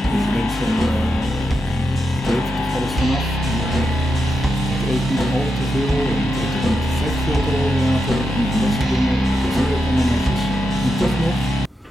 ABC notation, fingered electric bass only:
X:1
M:4/4
L:1/8
Q:"Swing" 1/4=82
K:Cm
V:1 name="Fingered electric bass" clef=bass
G,,,2 E,,, C,,, F,,,2 G,,,2 | C,,,2 E,,,2 G,,,2 B,,,2 | G,,,2 E,,, C,,, F,,,2 G,,,2 | C,,,2 E,,,2 G,,,2 B,,,2 |]